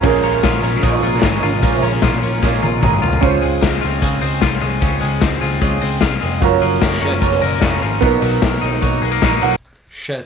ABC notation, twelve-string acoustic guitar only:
X:1
M:4/4
L:1/8
Q:1/4=150
K:Db
V:1 name="Twelve-string acoustic guitar"
[B,,F,A,DFB] [A,DFB] [A,DFB] [A,DFB] [B,,F,A,DFB] [A,DFB] [A,DFB] [A,DFB] | [B,,F,A,DFB] [A,DFB] [A,DFB] [A,DFB] [B,,F,A,DFB] [A,DFB] [A,DFB] [A,DFB] | [D,F,A,CA] [A,CA] [F,A,CA] [A,CA] [D,F,A,CA] [A,CA] [A,CA] [A,CA] | [D,F,A,CA] [A,CA] [F,A,CA] [A,CA] [D,F,A,CA] [A,CA] [F,A,CA] [A,CA] |
[G,,D,F,B,D] [F,B,D] [D,F,B,D] [F,B,D] [G,,D,F,B,D] [F,B,D] [D,F,B,D] [F,B,D] | [_C,G,B,E] [G,B,E] [C,G,B,E] [G,B,E] [C,G,B,E] [G,B,E] [C,G,B,E] [G,B,E] |]